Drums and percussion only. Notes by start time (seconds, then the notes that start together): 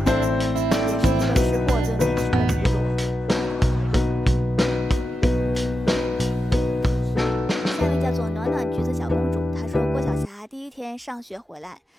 0.07 kick, closed hi-hat, shaker
0.23 shaker
0.40 closed hi-hat
0.57 shaker
0.71 snare, closed hi-hat, shaker
0.88 shaker
1.04 kick, closed hi-hat, shaker
1.19 snare, shaker
1.36 kick, closed hi-hat, shaker
1.53 shaker
1.69 kick, closed hi-hat, shaker
1.84 shaker
2.00 high tom, shaker
2.17 mid tom, shaker
2.33 mid tom
2.49 floor tom, shaker
2.65 kick, closed hi-hat
2.98 closed hi-hat
3.30 snare, closed hi-hat
3.62 kick, closed hi-hat
3.94 kick, closed hi-hat
4.27 kick, closed hi-hat
4.59 snare, closed hi-hat
4.91 kick, closed hi-hat
5.23 kick, closed hi-hat
5.56 closed hi-hat
5.88 snare, closed hi-hat
6.20 closed hi-hat
6.52 kick, closed hi-hat
6.85 kick, closed hi-hat
7.17 snare
7.49 snare
7.65 snare